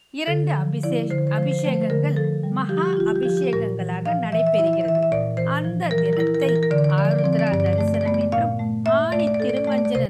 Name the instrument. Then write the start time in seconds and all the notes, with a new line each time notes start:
marimba
0.27 D3 A4
0.56 F3
0.83 F3 E4 D5
1.10 D3 C5
1.18 C5
1.27 C5
1.36 F3 C5
1.43 C5
1.51 C5
1.59 C5
1.64 F3 A3 C5
1.74 C5
1.81 C5
1.90 D3 A#4
2.16 F3 A4
2.43 G3
2.69 F3 G4
2.77 G4
2.85 G4
2.93 F4 G4
3.00 G4
3.08 G4
3.16 G4
3.23 F3 G4
3.29 G4
3.37 G4
3.44 G4
3.53 A#2 A#4
3.79 E3
4.06 F3 F5
4.32 E3 E5
4.39 E5
4.47 E5
4.54 E5
4.59 E4 E5
4.67 E5
4.73 E5
4.81 E3 E5
4.88 E5
4.95 E5
5.03 E5
5.12 A#2 D5
5.37 E3 C5
5.65 F3
5.91 E3 A#4
5.98 A#4
6.06 A#4
6.13 E4 A#4
6.20 A#4
6.27 A#4
6.35 A#4
6.42 E3 A#4
6.49 A#4
6.56 A#4
6.63 A#4
6.71 D3 D5
6.78 D5
6.84 D5
6.90 D5
6.98 F3 D5
7.05 D5
7.11 D5
7.19 D5
7.24 F3 C4 D5
7.33 D5
7.39 D5
7.47 D5
7.52 G2 D5
7.60 D5
7.66 D5
7.73 D5
7.78 A3 D5
7.88 D5
7.94 D5
8.01 D5
8.06 A3 B3 D5
8.14 D5
8.21 D5
8.32 A#2 F5
8.59 A3
8.86 A#3 E5
9.12 A3 D5
9.20 D5
9.27 D5
9.34 D5
9.40 A4 D5
9.49 D5
9.57 D5
9.64 A3 D5
9.72 D5
9.78 D5
9.85 D5
9.95 C3 C5